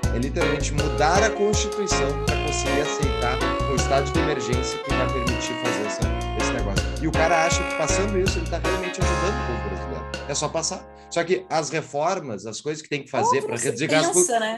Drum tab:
CC |----------------|----------------|----------------|x---------------|
HH |xxxxxxx-xxxxxxox|xxxxxxx-xxxxxxox|xxxxxxxxxxxxxxo-|----------------|
SD |----r-------r---|----r-------r---|----r-------r---|------r---------|
BD |o---o-o-o---o---|o---o-o-o---o---|o---o-o-o---o---|o---------------|